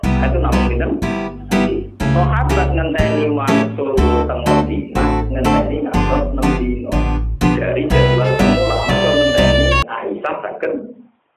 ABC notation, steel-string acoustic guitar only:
X:1
M:4/4
L:1/8
Q:"Swing" 1/4=122
K:C
V:1 name="Steel-string acoustic guitar"
[C,G,B,EG] z [C,G,B,EG] z [C,G,B,EG] z [C,G,B,EG] z | [^C,E,A,^CG] z [C,E,A,CG] z [C,E,A,CG] z [C,E,A,CG] z | [D,A,C^FA] z [D,A,CFA] z [D,A,CFA] z [D,A,CFA] z | [D,F,B,DG] z [D,F,B,DG] z [D,F,B,DG] z [D,F,B,DG] z |
[C,G,B,EG] z [C,G,B,EG] z [C,G,B,EG] z [C,G,B,EG] z |]